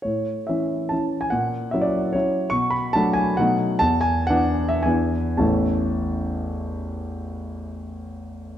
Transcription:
grand piano
0.02 A2 C#5
0.47 E3 C#4 E4 E5
0.89 E3 C#4 E4 A5
1.21 G#5
1.30 A#2 F#5
1.71 F#3 C#4 E4 E5
1.82 D5
2.13 F#3 C#4 E4 C#5
2.50 B2 C#6
2.70 B5
2.93 F#3 A3 D4 A5
3.13 G#5
3.37 B2 F#3 A3 D#4 F#5
3.79 E2 A5
4.01 G#5
4.27 E3 B3 D4 F#5
4.69 E5
4.83 E2 E3 B3 G#5
4.87 D4
5.37 A1 E2 E3 A3 C#4 E4 A5

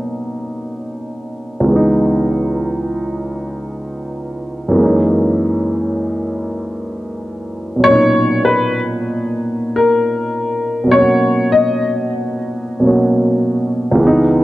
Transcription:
upright piano
Already playing: B2 F#3 A#3 C#4 D#4
1.60 C#2 E3
1.68 G#3 B3
1.76 D#4
4.68 F#2 E3
4.75 G#3 A#3
4.81 C#4 D#4
7.76 B2 F#3
7.84 A#2 C#4 C#5
7.91 D#4
8.45 B4
9.76 A#4
10.84 B2 F#3
10.91 A#3 C#4 C#5
10.99 F#4
11.52 D#5
12.80 B2 F#3 A#3
12.86 C#4 F#4
13.91 C#2 E3
13.99 G#3 B3
14.07 D#4

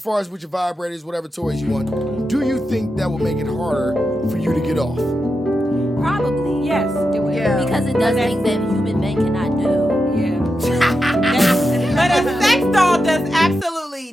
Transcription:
felt piano
1.42 D2
1.67 A2
1.92 F#4 C5
2.17 A3
2.42 F#4 C5
2.70 A2
2.96 D2
3.20 A2 A4
3.47 F#4 A4
3.70 C4 D5
3.96 F#4 A4 C5
4.23 A2
4.47 E2 B4
4.73 B2
4.97 D4 G4 A4
5.23 B3
5.46 D4 G4
5.71 B2
5.96 D2
6.19 D3 B4
6.46 D4 F#4
6.71 G3 E5
6.96 D4 F#4 D5
7.22 D3
7.45 C2 C5
7.71 G2
7.95 A3 E4 B4
8.20 G3
8.44 A3 E4 A4
8.70 G2
8.94 D2
9.16 A2 A4
9.42 C4 D4
9.65 F#3 D5
9.90 C4 D4 C5
10.15 A2
10.40 E2
10.63 B2 B4
10.90 B3 D4
11.14 G3 E5
11.37 B3 D4 D5
11.64 B2
11.90 D2
12.13 D3 F#4
12.39 B3 D4
12.62 G3 B4
12.89 B3 D4 A4
13.15 D3
13.40 G2 G4

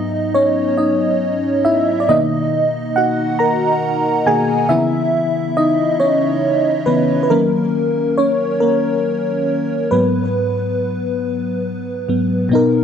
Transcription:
fm electric piano
Already playing: G#2 F#3 B3 D#4 D#5
0.34 C#4 C#5
0.78 D#4 D#5
1.65 E4 E5
2.00 D5
2.09 B2 D#3 A#3 D#4 D#5
2.96 F#4 F#5
3.39 A#4 A#5
4.26 B2 D#3 A#3 G#4 G#5
4.69 C#3 E3 B3 E4 E5
5.57 D#4 D#5
6.00 C#4 C#5
6.86 C#3 E3 B3 B4
7.23 B4
7.30 D#3 F#3 A#3 C#4 A#4
8.18 C#4 C#5
8.60 A#3 A#4
9.91 G#2 F#3 B3 B4
12.09 G#2 F#3 B3
12.49 B2 B3 D#4
12.55 A#4

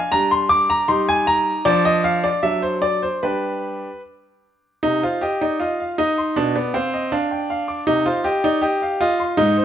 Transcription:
grand piano
Already playing: G#5
0.12 G3 D4 A#5
0.31 C6
0.49 D6
0.70 A#5
0.88 G3 D#4 C6
1.09 G#5
1.27 A#5
1.65 F3 D4 D5
1.85 D#5
2.04 F5
2.24 D5
2.43 F#3 D4 E5
2.62 C5
2.82 D5
3.03 C5
3.23 G3 D4 G4 B4
4.83 C3 D#4
5.03 F4 C5
5.21 G4 D#5
5.41 D#4 D5
5.60 F4 D#5
5.80 F5
5.98 D#4 D#5
6.18 C6
6.36 B2 D4
6.55 B3 D5
6.74 C4 F5
6.94 D#5
7.12 D4 F5
7.31 G5
7.50 F5
7.68 D6
7.87 C3 D#4
8.06 F4 C5
8.24 G4 D#5
8.44 D#4 D5
8.62 G4 D#5
8.82 F5
9.01 F4 D#5
9.20 C6
9.37 G#2 D#4
9.57 C5

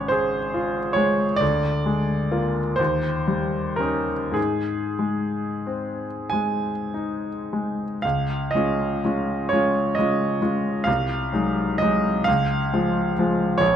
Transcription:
grand piano
Already playing: G#1 G#3 C#4 C#5
0.08 G#4 C5
0.54 F4
0.93 G#3 C#5
1.36 D5
1.40 D2
1.86 G#3
2.32 A#3 F4
2.76 D#2 C5
3.28 G3
3.76 C#4 A#4
3.81 D#4
4.32 G#2 G#4
4.99 G#3
5.67 C4
6.30 G#3 G#5
6.94 D#4
7.53 G#3
8.02 C#2 F5
8.51 D#5
8.55 G#3 C#4 F4
9.05 G#3 C#4 F4
9.49 G#3 C#5
9.53 C#4 F4
9.95 C#4 D#5
9.99 G#3 F4
10.42 G#3 C#4 F4
10.84 C2 F5
11.33 F#3 G#3 D#4
11.78 D#4 D#5
11.82 F#3 G#3
12.24 C#2 F5
12.73 F3 G#3 F4
13.19 F3 G#3 F4
13.58 A#1 C#5

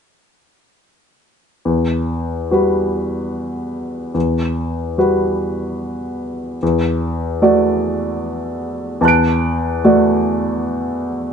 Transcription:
grand piano
1.65 E2
2.51 G3 F#4 B4
4.14 E2
4.98 G3 F#4 B4
6.63 E2
7.42 A3 F#4 D5
9.01 E2 A5 F#6
9.08 D7
9.84 A3 F#4 D5

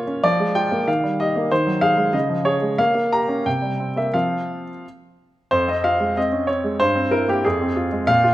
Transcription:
grand piano
Already playing: A#3 F4 C#5
0.07 C#4
0.23 F3 D5
0.40 G#3
0.55 F4 G5
0.72 A#3
0.88 D#3 F5
1.04 G3
1.20 G4 D#5
1.36 A#3
1.51 D#3 C5
1.67 F#3
1.81 G#4 F5
1.97 G#3
2.13 C#3 D#5
2.29 F3
2.45 G#4 C#5
2.62 G#3
2.78 A#3 F5
2.95 A#3
3.13 G4 A#5
3.28 C#4
3.46 C3 G5
3.62 G3
3.80 C4
3.96 A#3 E5
4.14 F3 C4 F4 F5
5.51 F2 C5
5.68 C4 D#5
5.84 F4 F5
6.00 G#3
6.17 C4 D#5
6.32 C#4
6.47 C4 C#5
6.64 G#3
6.80 G2 C5
6.95 C4
7.11 E4 A#4
7.28 A#3 G4
7.45 F2 G#4
7.62 C4
7.76 F4
7.92 G#3
8.07 A#2 F5
8.24 F4

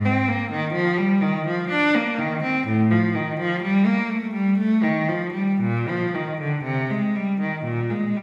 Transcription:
cello
0.05 C4
0.28 A#3
0.51 D#3
0.73 F3
0.98 G3
1.21 D#3
1.46 F3
1.70 D4
1.94 A#3
2.18 D#3
2.42 C4
2.66 A2
2.91 F3
3.15 D#3
3.39 F3
3.62 G3
3.86 A#3
4.10 A3
4.33 G3
4.57 A3
4.83 D#3
5.09 F3
5.32 G3
5.60 A#2
5.88 F3
6.15 D#3
6.40 D3
6.63 C3
6.90 G#3
7.15 G3
7.40 D#3
7.63 A#2
7.90 G#3
8.16 G3

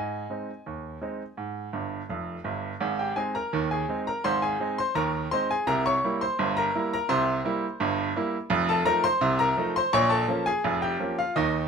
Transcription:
grand piano
Already playing: G#2 D#5 G#5
0.30 G#3 C4 D#4
0.66 D#2
1.01 G#3 C4 D#4
1.37 G#2
1.73 G1 G2
2.09 F1 F2
2.44 G1 G2
2.81 G#1 G#2
2.99 G4 G5
3.16 G#3 C4 D#4 G#4 G#5
3.35 A#4 A#5
3.53 D#2 D#3
3.71 G#4 G#5
3.89 G#3 C4 D#4
4.07 A#4 A#5
4.24 G#1 G#2 C5 C6
4.42 G#4 G#5
4.60 G#3 C4 D#4
4.78 C5 C6
4.95 D#2 D#3 A#4 A#5
5.31 G#3 C4 D#4 C5 C6
5.51 G#4 G#5
5.67 C2 C3 A#4 A#5
5.86 C#5 C#6
6.04 G3 A#3 E4
6.21 C5 C6
6.39 G1 G2
6.57 A#4 A#5
6.75 G3 A#3 E4
6.93 A#4 A#5
7.09 C2 C3 C5 C6
7.45 G3 A#3 E4
7.80 G1 G2
8.16 G3 A#3 E4
8.50 F1 F2
8.69 A4 A5
8.85 F3 A3 D#4 A#4 A#5
9.04 C5 C6
9.21 C2 C3
9.39 A#4 A#5
9.57 F3 A3 D#4
9.76 C5 C6
9.93 A#1 A#2 C#5 C#6
10.10 A4 A5
10.28 F3 A#3 C#4
10.46 G#4 G#5
10.64 F1 F2
10.82 G4 G5
11.00 F3 A#3 C#4
11.19 F4 F5
11.36 D#2 D#3 D#4 D#5

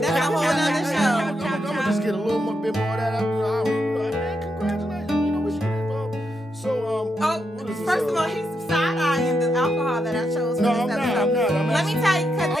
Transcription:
nylon-string guitar
0.08 E3
0.52 D4
0.97 G#3
1.41 F#3
1.85 G#3
2.29 D4
2.74 A2
3.19 A3
3.65 A3 C#4
4.12 E2
4.60 G#3
5.08 G#3 D4
5.61 A2
6.13 C#4
6.64 A3
7.17 G#3
7.67 A3
8.18 E3
8.69 E3
9.17 B3
9.65 G#4
10.12 B3
10.58 G#3
11.04 B3
11.49 D#3
11.94 B3
12.39 F#4

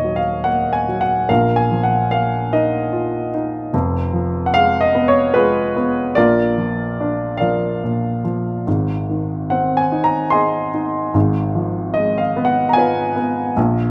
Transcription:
grand piano
Already playing: D#1 D#2 A#2 D#3 C#5 D#5
0.04 F#3
0.16 F5
0.44 A#3 F#5
0.73 G#5
0.88 F#3
1.01 F#5
1.29 A#1 A#2 A#4 F5
1.56 G#5
1.71 F3
1.83 F#5
2.11 A#3 F5
2.53 D#4 A#4 D#5
2.93 F4
3.34 D#4
3.73 F1 F2
4.13 F3
4.46 F#5
4.53 G#3 F5
4.81 D#5
4.95 B3
5.08 C#5
5.34 G#3 F4 G#4 B4
5.76 B3
6.15 A#1 A#2 F4 A#4 D5
6.57 F3
7.01 D4
7.37 F3 A#4 D5 F5
7.84 A#2
8.24 F3
8.67 G#1 G#2
9.09 D#3
9.50 C4 F#5
9.77 G#5
9.92 D#4
10.04 A#5
10.30 G#4 D#5 G#5 C6
10.74 D#4
11.14 G#1 G#2
11.55 F3
11.94 G#3 D#5
12.18 F5
12.36 B3
12.45 F#5
12.69 A#5
12.73 F4 G#5
12.78 B4 F5
13.16 B3
13.57 A#1 A#2

